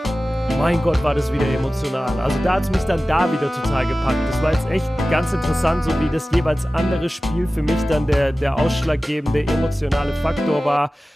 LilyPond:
<<
  \new Staff \with { instrumentName = "Grand piano" } { \time 4/4 \key a \minor \tempo 4 = 67 r8 <e' a' c'' e''>8 r8 <e' a' c'' e''>8 r8 <e' g' b' e''>8 r8 <e' g' b' e''>8 | r8 <e' a' c'' e''>8 r8 <e' a' c'' e''>8 r8 <e' g' b' e''>8 r8 <e' g' b' e''>8 | r8 <e' a' c'' e''>8 r8 <e' a' c'' e''>8 r8 <e' g' b' e''>8 r8 <e' g' b' e''>8 | }
  \new Staff \with { instrumentName = "Tenor saxophone" } { \time 4/4 \key a \minor c'4 a8. g4~ g16 a8 b8 | e'8 d'8 c'8 b2 r8 | r2. d'8 c'8 | }
  \new Staff \with { instrumentName = "Clean electric guitar" } { \time 4/4 \key a \minor r8 <a c' e'>16 r8. <a c' e'>16 r8. <g b e'>16 <g b e'>16 r8 <g b e'>16 r16 | r8 <a c' e'>16 r8. <a c' e'>16 r8. <g b e'>16 r8. <g b e'>16 r16 | r8 <a c' e'>16 r8. <a c' e'>16 r8. <g b e'>16 r8. <g b e'>16 r16 | }
  \new Staff \with { instrumentName = "Clav" } { \clef bass \time 4/4 \key a \minor a,8 r16 a,16 c8 b,8 r16 a,16 g,8 e,8 r8 | a,8 r16 b,16 a,8 a,8 e,8 e,16 r16 b,8 r8 | a,8 r16 a,16 c8 b,8 r16 a,16 g,8 e,8 r8 | }
  \new Staff \with { instrumentName = "Fingered electric bass" } { \clef bass \time 4/4 \key a \minor a,,8. a,,16 c,8 b,,8 r16 a,,16 g,,8 e,,8 r8 | a,,8. b,,16 a,,8 a,,8 e,,8 e,,16 r16 b,,8. r16 | a,,8. a,,16 c,8 b,,8 r16 a,,16 g,,8 e,,8 r8 | }
  \new DrumStaff \with { instrumentName = "Drums" } \drummode { \time 4/4 hh8 hh16 hh16 <hh bd ss>16 hh16 hho16 hh16 hh16 hh16 hh8 <hh bd ss>16 hh16 hho8 | hh8 hh16 hh16 <hh bd ss>16 hh16 hh16 hh16 hh16 hh16 hh8 <hh bd ss>16 hh16 hh8 | hh8 hh16 hh16 <hh bd ss>16 hh16 hho16 <hh ss>16 <hh ss>16 hh16 hh8 <hh bd ss>16 hh16 hh8 | }
>>